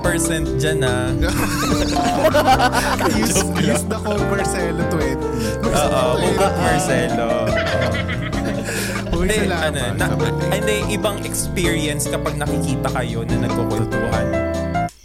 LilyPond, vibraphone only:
\new Staff \with { instrumentName = "Vibraphone" } { \time 4/4 \key c \major \tempo 4 = 145 e'4 g'8 g'8 e'8 d'4 d'8 | d'8 c'2. r8 | \key f \major r1 | r1 |
r1 | r1 | r1 | r1 |
r1 | }